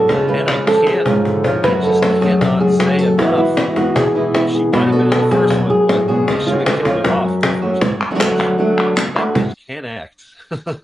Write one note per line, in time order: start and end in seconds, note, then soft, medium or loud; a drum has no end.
0.08 0.27 C#3 medium
0.08 0.67 C#3 medium
0.08 0.27 F3 medium
0.08 0.28 G#3 medium
0.08 0.28 C#4 medium
0.08 0.26 F4 medium
0.08 0.28 G#4 medium
0.08 cajon bass medium
0.08 cajon slap soft
0.28 0.46 G#3 soft
0.28 0.47 C#4 soft
0.28 0.46 F4 soft
0.28 0.67 B4 medium
0.47 0.85 F3 soft
0.47 0.85 G#3 soft
0.47 0.86 C#4 soft
0.47 1.05 F4 soft
0.47 0.86 F4 soft
0.47 cajon slap medium
0.67 1.44 F3 medium
0.67 0.86 A4 medium
0.67 cajon slap medium
0.86 1.63 G#4 medium
0.86 muted nylon-string guitar stroke soft
0.86 cajon slap medium
1.05 1.61 G#2 soft
1.05 1.44 G#3 soft
1.05 1.44 C#4 soft
1.05 1.43 F4 soft
1.05 1.62 F4 soft
1.05 cajon bass medium
1.25 1.45 D3 medium
1.25 cajon bass medium
1.44 1.64 F3 medium
1.44 1.64 G#3 soft
1.44 1.63 C#4 soft
1.44 1.63 F4 soft
1.44 cajon bass medium
1.63 2.01 F#2 medium
1.63 3.19 F#2 medium
1.63 2.02 C#3 soft
1.63 2.01 F#3 medium
1.63 2.02 A3 medium
1.63 2.02 C#4 medium
1.63 2.02 F#4 medium
1.63 1.83 B4 medium
1.63 cajon bass medium
1.63 cajon slap soft
1.83 2.01 A4 medium
2.02 2.21 F#3 soft
2.02 2.21 A3 soft
2.02 2.21 C#4 soft
2.02 2.20 F#4 medium
2.02 2.21 A4 medium
2.02 cajon slap medium
2.21 3.16 F#3 medium
2.21 2.40 F#3 soft
2.21 2.40 A3 soft
2.21 2.41 C#4 soft
2.21 2.40 F#4 soft
2.21 2.41 G#4 medium
2.21 cajon bass medium
2.21 cajon slap soft
2.41 2.60 F#4 medium
2.41 muted nylon-string guitar stroke soft
2.41 cajon bass loud
2.60 3.16 C#3 soft
2.60 3.18 F#3 soft
2.60 3.18 A3 soft
2.60 3.18 C#4 soft
2.60 3.18 F#4 soft
2.60 2.79 G#4 medium
2.79 2.99 F#4 medium
2.79 cajon slap medium
2.99 3.18 A4 medium
3.17 3.56 E2 medium
3.17 3.56 B2 medium
3.17 3.55 E3 medium
3.17 4.73 E3 medium
3.17 3.56 G#3 medium
3.17 3.57 B3 medium
3.17 3.57 E4 medium
3.17 3.75 F#4 medium
3.17 cajon bass medium
3.17 cajon slap soft
3.38 4.15 E4 medium
3.56 3.75 E3 soft
3.56 3.76 G#3 soft
3.56 3.76 B3 soft
3.56 3.75 E4 medium
3.56 cajon slap medium
3.76 3.95 E3 soft
3.76 3.95 G#3 soft
3.76 4.71 B3 soft
3.76 3.95 B3 soft
3.76 3.95 E4 soft
3.76 3.96 F#4 medium
3.76 cajon bass medium
3.76 cajon slap soft
3.95 4.53 G#4 medium
3.95 muted nylon-string guitar stroke medium
3.95 cajon bass medium
4.15 4.72 B2 medium
4.15 4.73 E3 soft
4.15 4.73 G#3 soft
4.15 4.73 B3 soft
4.15 4.72 E4 soft
4.15 4.34 E4 soft
4.35 4.71 E4 soft
4.35 cajon slap medium
4.55 4.71 G#4 soft
4.72 4.91 B2 medium
4.72 5.70 B2 medium
4.72 4.92 F#3 medium
4.72 4.92 B3 medium
4.72 4.92 D4 medium
4.72 4.91 F#4 medium
4.72 4.92 B4 medium
4.72 cajon bass medium
4.72 cajon slap soft
4.92 5.11 B3 soft
4.92 5.11 D4 soft
4.92 5.11 F#4 soft
4.92 5.11 A4 medium
5.11 5.30 F#3 soft
5.11 5.30 B3 soft
5.11 5.30 D4 soft
5.11 5.29 F#4 medium
5.11 5.31 A4 medium
5.11 cajon slap medium
5.30 6.25 F#3 medium
5.30 5.50 B3 soft
5.30 5.50 D4 soft
5.30 5.49 F#4 soft
5.30 5.51 G#4 medium
5.30 cajon bass medium
5.30 cajon slap soft
5.50 5.69 F#4 medium
5.50 muted nylon-string guitar stroke medium
5.50 cajon bass medium
5.50 cajon slap soft
5.70 5.89 F#2 soft
5.70 6.08 G#4 medium
5.89 6.08 A2 medium
5.89 cajon slap medium
6.08 6.27 B2 medium
6.08 6.28 B3 soft
6.08 6.27 D4 soft
6.08 6.27 F#4 soft
6.08 6.53 G#4 medium
6.27 6.46 C#3 medium
6.27 6.66 C#3 medium
6.27 6.46 F3 medium
6.27 6.46 G#3 medium
6.27 6.47 C#4 medium
6.27 6.45 F4 medium
6.27 cajon bass medium
6.27 cajon slap soft
6.47 6.65 G#3 soft
6.47 6.66 C#4 soft
6.47 6.65 F4 soft
6.47 6.59 F4 medium
6.53 6.61 F#4 medium
6.60 7.04 F4 medium
6.66 6.86 D3 soft
6.66 6.84 F3 soft
6.66 6.85 G#3 soft
6.66 6.85 C#4 soft
6.66 6.83 F4 soft
6.66 cajon slap medium
6.85 7.05 F3 medium
6.85 7.04 G#3 soft
6.85 7.04 C#4 soft
6.85 7.04 F4 soft
6.85 cajon bass medium
6.85 cajon slap soft
7.04 7.81 F#2 medium
7.04 7.81 F#4 medium
7.04 muted nylon-string guitar stroke soft
7.04 cajon bass medium
7.04 cajon slap soft
7.25 7.43 C#4 soft
7.43 7.82 C#4 soft
7.43 cajon slap medium
7.62 7.79 F#3 medium
7.62 7.82 F#3 soft
7.62 7.81 A3 soft
7.62 7.81 C#4 soft
7.62 7.81 F#4 soft
7.81 muted nylon-string guitar stroke medium
7.81 cajon bass loud
8.01 cajon slap soft
8.11 8.14 F#3 medium
8.11 8.14 A3 medium
8.11 8.15 D4 medium
8.11 8.15 F#4 medium
8.15 8.19 F#3 medium
8.15 8.19 A3 medium
8.15 8.19 D4 medium
8.15 8.20 F#4 medium
8.19 8.57 D3 medium
8.19 8.57 F#3 medium
8.19 8.58 A3 medium
8.19 8.58 D4 medium
8.19 8.58 F#4 medium
8.19 cajon slap loud
8.19 clap medium
8.39 cajon bass medium
8.39 cajon slap soft
8.39 clap soft
8.58 8.95 D3 medium
8.58 8.95 F#3 medium
8.58 8.96 A3 medium
8.58 8.96 D4 medium
8.58 8.96 F#4 medium
8.96 muted nylon-string guitar stroke medium
8.96 cajon slap medium
8.96 clap medium
9.16 9.35 A3 soft
9.16 9.35 D4 soft
9.16 9.34 F#4 medium
9.35 muted nylon-string guitar stroke medium
9.35 cajon bass medium